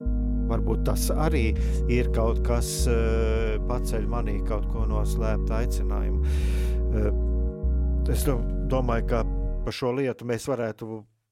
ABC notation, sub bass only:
X:1
M:4/4
L:1/16
Q:"Swing 16ths" 1/4=99
K:G#m
V:1 name="Sub bass" clef=bass
G,,,8 C,,2 A,,,6- | A,,, z B,,,4 F,,,8- F,,, G,,, | G,,,8 C,,2 A,,,6- | A,,, z B,,,4 F,,,8 D,,,2 |]